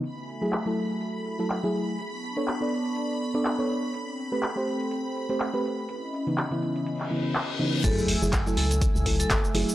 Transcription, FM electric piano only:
X:1
M:4/4
L:1/16
Q:"Swing 16ths" 1/4=123
K:F#m
V:1 name="FM electric piano"
z3 [F,A,EG] z [F,A,EA]6 [F,A,EA]2 [F,A,EG]3 | z3 [B,DAc] z [B,DAd]6 [B,DAd]2 [B,DAc]3 | z3 [A,=C=GB] z [A,CG=c]6 [A,CGc]2 [A,CGB]3 | z3 [C,E,B,^D] z [C,E,B,E]4- [C,E,B,E] [C,E,B,E]2 z2 [C,E,B,D]2 |
[F,A,EG]3 [F,A,EG] z [F,A,EA]4- [F,A,EA] [F,A,EA]2 z2 [F,A,EG]2 |]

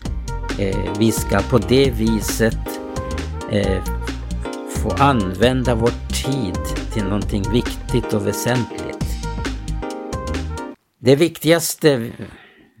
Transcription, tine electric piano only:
X:1
M:4/4
L:1/16
Q:"Swing 16ths" 1/4=134
K:Fdor
V:1 name="Tine electric piano"
z6 z [EFGAB]4 z2 [EFGAB] [EFGAB] z | z6 z [CEGAB]4 [CEGAB] z2 [CDFAd] z | z6 z [CDFAB]4 [CDFAB] z2 [CDEGd] z | z6 z [CDEGB]4 [CDEGB] z2 [CDEGd] z |
z6 z [EFGAB]4 z2 [EFGAB] [EFGAB] z | z6 z [CEGAB]4 [CEGAB] z2 [CDFAd] z |]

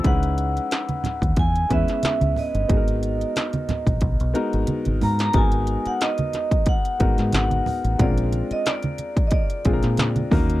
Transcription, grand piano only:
X:1
M:4/4
L:1/16
Q:"Swing 16ths" 1/4=90
K:G#m
V:1 name="Grand piano"
[G,CDEB]6 z4 [G,B,CEB]4- [G,B,CEB] z | [G,B,DFGA]6 z4 [G,B,DFA]4- [G,B,DFA] z | [G,B,DFA]6 z4 [G,B,DFA]4- [G,B,DFA] z | [G,^B,C=D^EA]6 z4 [G,B,DEGA]4 [A,C^DFA]2 |]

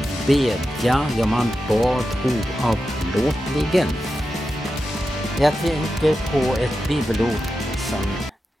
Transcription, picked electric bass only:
X:1
M:4/4
L:1/8
Q:1/4=203
K:Dmix
V:1 name="Picked electric bass" clef=bass
D,, D,, D,, D,, D,, D,, D,, G,,, | G,,, G,,, G,,, G,,, G,,, G,,, G,,, B,,, | C,, C,, C,, C,, C,, C,, C,, C,, | D,, D,, D,, D,, D,, D,, D,, D,, |
[K:Gmix] G,,, F,,, G,,,2 D,, D,, G,,, G,,, | G,,, G,, G,,,2 G,,, G,,, E,,, F,,, | F,,, D,, F,,,2 C,, C,, F,,, C,, |]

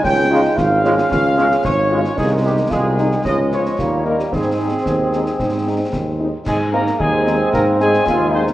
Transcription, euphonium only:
X:1
M:2/4
L:1/8
Q:1/4=112
K:Ab
V:1 name="Euphonium"
D E F D- | D4 | E2 F E | D z F E |
C4- | C3 z | A, B, A,2 | B, A,2 C |]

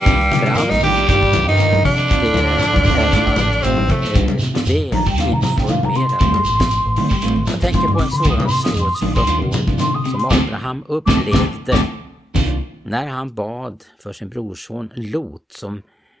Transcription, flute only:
X:1
M:4/4
L:1/16
Q:"Swing 16ths" 1/4=117
K:Cdor
V:1 name="Flute"
z16 | z16 | z6 b g f b b g f b c'2- | c'8- c'2 z2 (3c'2 d'2 c'2 |
(3e'2 c'2 e'2 (3c'2 e'2 c'2- c' z3 (3c'2 e'2 c'2 | d' z4 z d' z d' z2 d' z4 | z16 |]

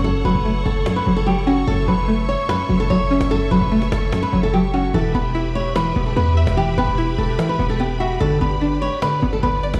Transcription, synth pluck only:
X:1
M:4/4
L:1/8
Q:1/4=147
K:F#phr
V:1 name="Synth pluck" clef=bass
[F,,F,C] F, A,2 F,, F, F, C | F,, F, A,2 F,, F, F, C | F,, F, A,2 F,, F, F, C | E, B, E2 E, B, B, e |
E, B, E2 E, B, B, e | D, B, D2 D, B, B, d |]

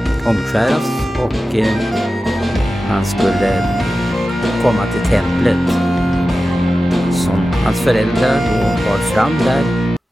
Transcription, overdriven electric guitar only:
X:1
M:4/4
L:1/8
Q:1/4=96
K:Bbmix
V:1 name="Overdriven electric guitar" clef=bass
z8 | [G,,D,G,]4 [B,,F,B,]4 | [F,,C,F,]4 [F,,C,F,]4 | [B,,F,B,]4 [B,,F,B,]4 |]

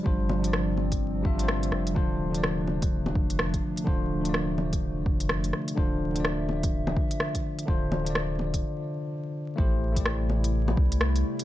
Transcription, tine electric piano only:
X:1
M:4/4
L:1/16
Q:"Swing 16ths" 1/4=126
K:Dm
V:1 name="Tine electric piano"
[G,DFc]3 [G,DFd]6- [G,DFd] [G,DFe] [G,DFc]4- [G,DFc] | [D,DFc]3 [D,DFd]12- [D,DFd] | [D,DFc]3 [D,DFd]12- [D,DFd] | [D,DFc]3 [D,DFd]12- [D,DFd] |
[D,DFc]3 [D,DFd]12- [D,DFd] | [A,EGc]3 [A,EGd]12- [A,EGd] |]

